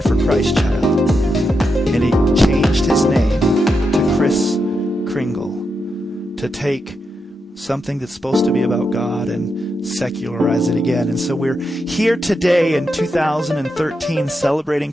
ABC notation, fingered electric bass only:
X:1
M:4/4
L:1/16
Q:"Swing 16ths" 1/4=116
K:Gm
V:1 name="Fingered electric bass" clef=bass
F,,, z F,,,4 E,,4 B,,, z3 E,, F,,, | F,,, z F,,,4 E,,4 B,,, z3 E,, F,,, | z16 | z16 |
z16 | z16 | z16 |]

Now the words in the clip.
for Christ child. And he changed his name to Kris Kringle to take something that's supposed to be about God and secularize it again. And so we're here today in 2013 celebrating